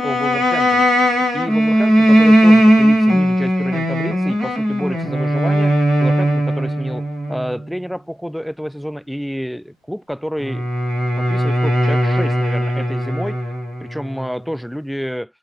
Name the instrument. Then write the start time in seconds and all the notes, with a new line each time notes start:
cello
Already playing: B3
1.48 A3
3.10 F#3
3.72 E3
4.11 F#3
4.29 G#3
4.42 B3
4.56 A3
4.65 G#3
4.79 F#3
4.94 E3
5.08 D3
10.43 B2